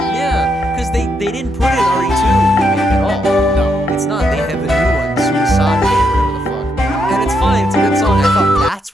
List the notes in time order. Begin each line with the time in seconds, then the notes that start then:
Already playing: E2 B3 E4 G4
0.00 E4 G5, bombo rim
0.31 E2, bombo low
0.63 bombo rim, bombo low
0.78 bombo low
0.93 B3, bombo low
0.97 E4 G4
1.27 bombo rim
1.44 bombo low
1.59 C3 C4 G5, bombo low
1.77 G4 B5
1.95 C4 E4 G4
2.09 E4 A5, bombo low
2.25 G2, bombo low
2.57 C4 D4 E4 G4, bombo rim
2.62 G5
2.75 D4 G5
2.90 G2, bombo low
3.07 B3 E5
3.23 G3 B3 D4 G4 D5
3.38 bombo low
3.55 D3, bombo low
3.88 B3 D4 G4, bombo rim
4.19 E2 B3 E5, bombo low
4.36 A3 D5
4.53 B3 E4 G4
4.68 B3 E5, bombo low
4.85 B2, bombo low
5.16 B3 D4 E4 G4 G5, bombo rim
5.32 D4 G5
5.49 G2, bombo low
5.67 E4 A5
5.81 B3 D4 G4 B5, bombo rim, bombo low
5.99 bombo low
6.14 D3, bombo low
6.45 B3 D4 G4, bombo rim
6.63 bombo low
6.77 C3 C4 G5, bombo low
6.94 G4 B5
7.11 C4 E4 G4
7.25 E4 A5, bombo low
7.41 G2, bombo low
7.74 C4 D4 E4 G4 G5, bombo rim
7.90 D4 G5
8.04 G2 G4 B4 B5 D6, bombo low
8.22 B4 E6
8.39 B3 D4 G4
8.56 A4 D6, bombo low
8.62 B4 E6